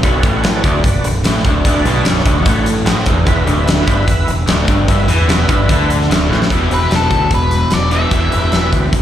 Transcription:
0.03 fingered electric bass B0, overdriven electric guitar B1, tonewheel organ D4 F#4 B4 C#5, kick, closed hi-hat
0.23 fingered electric bass A1, overdriven electric guitar A2, kick, closed hi-hat
0.35 tonewheel organ D4 F#4 B4 C#5
0.44 snare, closed hi-hat
0.54 tonewheel organ D4 F#4 B4 D5
0.64 fingered electric bass D1, overdriven electric guitar D2, kick, closed hi-hat
0.84 fingered electric bass B0, overdriven electric guitar B1, kick, closed hi-hat
1.03 fingered electric bass B0, overdriven electric guitar B1, closed hi-hat
1.23 fingered electric bass A1, overdriven electric guitar A2, snare, closed hi-hat
1.44 fingered electric bass D1, overdriven electric guitar D2, kick, closed hi-hat
1.65 fingered electric bass D1, overdriven electric guitar D2, tonewheel organ D4 F#4 B4 D5, kick, closed hi-hat
1.84 fingered electric bass B1, overdriven electric guitar B2, closed hi-hat
1.95 tonewheel organ D4 F#4 B4 D5
2.04 fingered electric bass B0, overdriven electric guitar B1, snare, closed hi-hat
2.17 tonewheel organ D4 F#4 B4 C#5
2.25 fingered electric bass D1, overdriven electric guitar D2, kick, closed hi-hat
2.45 fingered electric bass A1, overdriven electric guitar A2, kick, closed hi-hat
2.66 closed hi-hat
2.85 fingered electric bass A1, overdriven electric guitar A2, snare, closed hi-hat
3.06 fingered electric bass E1, overdriven electric guitar E2, kick, closed hi-hat
3.27 fingered electric bass E1, overdriven electric guitar E2, tonewheel organ B3 E4 B4 E5, kick, closed hi-hat
3.46 fingered electric bass D1, overdriven electric guitar D2, closed hi-hat
3.58 tonewheel organ B3 E4 B4 E5
3.67 snare, closed hi-hat
3.78 tonewheel organ B3 E4 B4 E5
3.87 fingered electric bass G1, overdriven electric guitar G2, kick, closed hi-hat
4.07 fingered electric bass E1, overdriven electric guitar E2, kick, closed hi-hat
4.27 fingered electric bass E1, overdriven electric guitar E2, closed hi-hat
4.47 fingered electric bass D1, overdriven electric guitar D2, snare, closed hi-hat
4.68 fingered electric bass G1, overdriven electric guitar G2, kick, closed hi-hat
4.88 fingered electric bass G1, overdriven electric guitar G2, tonewheel organ B3 E4 B4 E5, kick, closed hi-hat
5.08 fingered electric bass E2, overdriven electric guitar E3, closed hi-hat
5.19 tonewheel organ B3 E4 B4 E5
5.28 fingered electric bass E1, overdriven electric guitar E2, snare, closed hi-hat
5.38 tonewheel organ B3 E4 B4 E5
5.48 fingered electric bass G1, overdriven electric guitar G2, kick, closed hi-hat
5.69 fingered electric bass D2, overdriven electric guitar D3, kick, closed hi-hat
5.90 closed hi-hat
6.02 snare
6.09 fingered electric bass D1, overdriven electric guitar D2, snare, closed hi-hat
6.30 fingered electric bass A1, overdriven electric guitar A2, snare
6.42 snare
6.50 fingered electric bass E1, overdriven electric guitar E2 B2 E3, tonewheel organ B3 E4 G4 B4, kick, closed hi-hat
6.70 fingered electric bass E1, tonewheel organ B3 E4 G4 B4, lead electric guitar B4, closed hi-hat
6.90 fingered electric bass E1, snare, closed hi-hat
6.95 lead electric guitar A4
7.10 fingered electric bass D2, kick, closed hi-hat
7.31 fingered electric bass E1, lead electric guitar B4, kick, closed hi-hat
7.51 closed hi-hat
7.71 fingered electric bass E1, lead electric guitar D5, snare, closed hi-hat
7.91 overdriven electric guitar E2 B2 E3, lead electric guitar E5, closed hi-hat
8.11 fingered electric bass E1, overdriven electric guitar E2 B2 E3, tonewheel organ B3 E4 G4 B4, kick, closed hi-hat
8.31 fingered electric bass E1, tonewheel organ B3 E4 G4 B4, closed hi-hat
8.52 fingered electric bass E1, snare, closed hi-hat
8.72 fingered electric bass D2, kick, closed hi-hat
8.92 fingered electric bass E1, kick, closed hi-hat

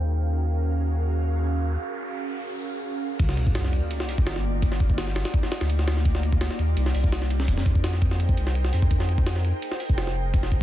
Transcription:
Already playing: sub bass D#2, ambient pad C#4 F#4 G#4 A#4 F5
0.34 riser
2.48 ambient pad C#4 F#4 G#4 A#4 F5
3.19 sub bass C2, kick, crash, ride, sub drop
3.29 snare
3.37 ride
3.47 ambient pad A#3 D#4 F4 G4 D5, kick
3.55 snare, ride
3.64 snare
3.73 ride
3.91 ride
4.00 snare
4.09 open hi-hat
4.18 sub bass G1, kick
4.27 snare, ride
4.36 snare
4.62 kick, ride
4.72 snare
4.80 kick, ride
4.90 ambient pad A#3 D#4 F4 G4 D5, kick
4.98 snare, ride
5.07 snare
5.16 snare, ride
5.25 snare, ride
5.34 kick, ride
5.43 snare
5.52 snare, ride
5.61 sub bass D2, snare, ride
5.70 ride
5.79 snare
5.88 snare, ride
5.97 snare
6.05 kick, ride
6.15 snare
6.23 ride
6.32 ambient pad A#3 D#4 F4 G4 D5, kick
6.41 snare, ride
6.51 snare
6.59 sub bass D#2, ride
6.77 sub bass C2, ride
6.86 snare
6.95 sub bass C2, open hi-hat
7.04 kick
7.12 snare, ride
7.22 snare
7.30 ride
7.40 snare
7.48 sub bass F2, kick, ride
7.58 snare
7.66 kick, ride
7.75 ambient pad D#4 G#4 A#4 C5 G5, kick
7.84 snare, ride
7.93 snare
8.02 kick, ride
8.11 snare
8.20 ride
8.29 kick
8.37 sub bass C2, ride
8.47 snare
8.55 ride
8.65 snare
8.73 sub bass F2, open hi-hat
8.82 kick
8.91 sub bass F2, kick, ride
9.00 snare
9.09 ride
9.18 ambient pad D#4 G#4 A#4 C5 G5, kick
9.27 snare, ride
9.36 snare
9.45 ride
9.62 ride
9.72 snare
9.80 open hi-hat
9.89 sub bass F1, kick
9.98 snare, ride
10.07 snare
10.34 kick, ride
10.43 snare
10.52 kick, ride

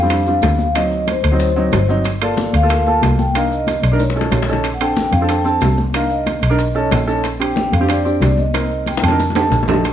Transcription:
Already playing: double bass F2, vibraphone F5
0.02 grand piano G3 C4 D4
0.10 grand piano G3 C4 D4, high bongo, high conga, high timbale, maracas
0.26 grand piano G3 C4 D4, high bongo, high conga, maracas
0.42 double bass D2, high bongo, low bongo, high conga, high timbale, low timbale, maracas
0.59 high conga, maracas
0.75 grand piano F#3 C4 D#4, vibraphone D#5, high bongo, high conga, high timbale, maracas
0.92 high bongo, high conga, maracas
1.07 vibraphone C5, high bongo, high conga, high timbale, low timbale, maracas
1.23 double bass D2, high bongo, high conga, high timbale, maracas
1.31 grand piano F#3 C4 D#4
1.39 high bongo, high conga, maracas
1.56 grand piano F#3 C4 D#4, high bongo, high conga, maracas
1.72 double bass G1, high bongo, low bongo, high conga, high timbale, low timbale, maracas
1.89 grand piano F#3 C4 D#4, high conga, maracas
2.05 high bongo, high conga, high timbale, maracas
2.21 grand piano A#3 F4 A4, vibraphone D5, high bongo, high conga, high timbale, maracas
2.37 high bongo, high conga, low timbale, maracas
2.53 double bass D2, vibraphone F5, high bongo, high timbale, maracas
2.62 grand piano A#3 F4 A4
2.69 grand piano A#3 F4 A4, high bongo, high timbale, maracas
2.86 grand piano A#3 F4 A4, vibraphone A5, high bongo, high conga, maracas
3.02 double bass C2, high bongo, low bongo, high conga, high timbale, low timbale, maracas
3.19 vibraphone G5, high conga, maracas
3.35 grand piano D4 D#4 A#4, vibraphone F5, high bongo, high conga, high timbale, maracas
3.51 vibraphone D#5, high bongo, high conga, maracas
3.67 high bongo, high conga, high timbale, low timbale, maracas
3.82 double bass B1, vibraphone D5, high bongo, high conga, high timbale, maracas
3.92 grand piano D4 D#4 A#4
3.99 vibraphone C#5, high bongo, high conga, maracas
4.10 high bongo
4.15 grand piano C#4 D#4 A4, high conga, maracas
4.21 low bongo
4.31 double bass A#1, low bongo, high timbale, low timbale, maracas
4.42 low bongo
4.48 grand piano C#4 D#4 A4, high conga, maracas
4.53 low bongo
4.64 high bongo, high conga, high timbale, maracas
4.74 vibraphone F#5
4.80 grand piano C4 D4 A4, vibraphone G5, high bongo, high conga, high timbale, maracas
4.96 high bongo, high conga, low timbale, maracas
5.12 double bass F2, vibraphone F5, high bongo, high timbale, maracas
5.21 grand piano C4 D4 A4
5.29 grand piano C4 D4 A4, vibraphone G5, high bongo, high conga, high timbale, maracas
5.44 grand piano C4 D4 A4, vibraphone A5, high bongo, high conga, maracas
5.61 double bass C2, high bongo, low bongo, high conga, high timbale, low timbale, maracas
5.77 high conga, maracas
5.94 grand piano D4 D#4 A#4, vibraphone F5, high bongo, high conga, high timbale, maracas
6.10 vibraphone D#5, high bongo, high conga, maracas
6.26 high bongo, high conga, high timbale, low timbale, maracas
6.42 double bass B1, high bongo, high conga, high timbale, maracas
6.50 grand piano D4 D#4 A#4
6.59 high bongo, high conga, maracas
6.75 grand piano C#4 D#4 A4, high bongo, high conga, maracas
6.91 double bass A#1, high bongo, low bongo, high conga, high timbale, low timbale, maracas
7.07 grand piano C#4 D#4 A4, high conga, maracas
7.24 high bongo, high conga, high timbale, maracas
7.40 grand piano C4 D4 G4, vibraphone G5, high bongo, high conga, high timbale, maracas
7.56 high bongo, high conga, low timbale, maracas
7.72 double bass F2, vibraphone F5, high bongo, high timbale, maracas
7.80 grand piano C4 D4 G4
7.88 grand piano C4 D4 G4, vibraphone D5, high bongo, high timbale, maracas
8.05 grand piano C4 D4 G4, vibraphone D5, high bongo, high conga, maracas
8.21 double bass C2, high bongo, low bongo, high conga, high timbale, low timbale, maracas
8.38 vibraphone D#5, high conga, maracas
8.54 grand piano C4 D#4 A#4, high bongo, high conga, high timbale, maracas
8.70 high conga, maracas
8.86 vibraphone G5, high conga, high timbale, low timbale, maracas
8.97 high bongo
9.02 double bass F2, vibraphone A5, high conga, high timbale, maracas
9.08 grand piano D4 D#4 A#4, low bongo
9.19 low bongo, high conga, maracas
9.30 low bongo
9.35 grand piano D4 D#4 G4 A4, high conga, high timbale, maracas
9.51 double bass A#1, low bongo, maracas
9.63 low bongo
9.68 grand piano D4 D#4 G4 A4, low conga, low timbale, maracas
9.73 low bongo
9.84 high bongo, high conga, high timbale, maracas

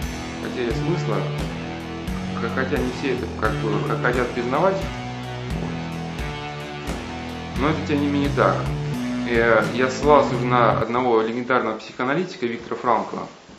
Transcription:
0.02 picked electric bass E1, distorted electric guitar E2, kick, crash
0.43 crash
0.70 picked electric bass D2, distorted electric guitar D3, kick, crash
1.12 snare, crash
1.38 picked electric bass E1, distorted electric guitar E2, kick, snare, crash
1.80 crash
2.07 picked electric bass F#1, distorted electric guitar F#2, kick, crash
2.49 crash
2.75 picked electric bass E1, distorted electric guitar E2, kick, crash
3.16 picked electric bass E1, distorted electric guitar E2, crash
3.44 picked electric bass D2, distorted electric guitar D3, kick, crash
3.86 snare, crash
4.12 picked electric bass E1, distorted electric guitar E2, kick, snare, crash
4.54 crash
4.81 picked electric bass B1, distorted electric guitar B2, kick, crash
5.23 crash
5.50 picked electric bass E1, distorted electric guitar E2, kick, crash
5.92 crash
6.18 picked electric bass D2, distorted electric guitar D3, kick, crash
6.60 snare, crash
6.87 picked electric bass E1, distorted electric guitar E2, kick, snare, crash
7.29 crash
7.54 picked electric bass F#1, distorted electric guitar F#2, kick, crash
7.97 crash
8.24 picked electric bass C2, distorted electric guitar C3, kick, crash
8.65 picked electric bass D2, distorted electric guitar D3, kick, crash
8.92 picked electric bass B1, distorted electric guitar B2, crash
9.34 picked electric bass C2, distorted electric guitar C3, kick, snare, crash
9.61 picked electric bass A1, distorted electric guitar A2, snare, crash
10.02 picked electric bass B1, distorted electric guitar B2, kick, crash
10.30 picked electric bass C2, distorted electric guitar C3, snare
10.51 high tom
10.71 mid tom

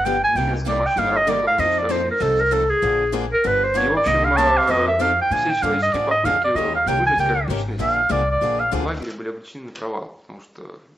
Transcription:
Already playing: upright bass G1
0.05 steel-string acoustic guitar D3 F3 B3 D4 G4, clarinet G5
0.24 clarinet G#5
0.35 upright bass C2, steel-string acoustic guitar C3 G3 A#3 D#4 G4, clarinet G5
0.56 clarinet A#4
0.66 steel-string acoustic guitar C3 G3 A#3 D#4 G4, clarinet D5
0.87 clarinet G5
0.96 upright bass G1, steel-string acoustic guitar C3 G3 A#3 D#4 G4, clarinet F5
1.17 clarinet D#5
1.27 steel-string acoustic guitar C3 G3 A#3 D#4 G4, clarinet D5
1.47 clarinet F5
1.58 upright bass F2, steel-string acoustic guitar F3 C4 D#4 A4, clarinet D#5
1.79 clarinet D5
1.89 steel-string acoustic guitar F3 C4 D#4 A4, clarinet C5
2.11 clarinet A#4
2.20 upright bass C2, steel-string acoustic guitar F3 C4 D#4 A4, clarinet A4
2.41 clarinet A#4
2.51 steel-string acoustic guitar F3 C4 D#4 A4, clarinet A4
2.70 clarinet G#4
2.82 upright bass A#1, steel-string acoustic guitar D3 F3 A#3 D4 G#4
3.13 steel-string acoustic guitar D3 F3 A#3 D4 G#4
3.33 clarinet A#4
3.44 upright bass G1, steel-string acoustic guitar D3 F3 B3 D4 G4, clarinet B4
3.64 clarinet C5
3.74 steel-string acoustic guitar D3 F3 B3 D4 G4, clarinet C#5
3.97 clarinet D5
4.06 upright bass C2, steel-string acoustic guitar C3 G3 A#3 D#4 G4, clarinet D#5
4.25 clarinet F5
4.37 steel-string acoustic guitar C3 G3 A#3 D#4 G4, clarinet A5
4.57 clarinet F5
4.68 upright bass F2, steel-string acoustic guitar F3 C4 D#4 A4, clarinet D#5
4.88 clarinet E5
4.99 steel-string acoustic guitar F3 C4 D#4 A4, clarinet F5
5.22 clarinet G5
5.31 upright bass A#2, steel-string acoustic guitar D3 F3 A#3 D4 G#4, clarinet G#5
5.50 clarinet G5
5.62 upright bass G2, steel-string acoustic guitar D3 F3 A#3 D4 G#4, clarinet F5
5.83 clarinet D#5
5.93 upright bass G#2, steel-string acoustic guitar D3 F3 A#3 D4 G#4, clarinet D5
6.11 clarinet D#5
6.24 upright bass F2, steel-string acoustic guitar D3 F3 A#3 D4 G#4, clarinet F5
6.44 clarinet D5
6.55 upright bass D#2, steel-string acoustic guitar D#3 A#3 C#4 G4 A#4, clarinet D#5
6.75 clarinet F5
6.86 upright bass C2, steel-string acoustic guitar D#3 A#3 C#4 G4 A#4, clarinet G5
7.07 clarinet G#5
7.16 upright bass C#2, steel-string acoustic guitar D#3 A#3 C#4 G4 A#4, clarinet G5
7.48 upright bass G#1, steel-string acoustic guitar D#3 A#3 C#4 G4 A#4
7.78 upright bass A#1, steel-string acoustic guitar D3 F3 A#3 D4 G#4, clarinet F5
8.09 upright bass C2, steel-string acoustic guitar D3 F3 A#3 D4 G#4, clarinet D5
8.31 clarinet D5
8.41 upright bass A#1, steel-string acoustic guitar D3 F3 A#3 D4 G#4
8.60 clarinet F5
8.71 upright bass D2, steel-string acoustic guitar D3 F3 A#3 D4 G#4

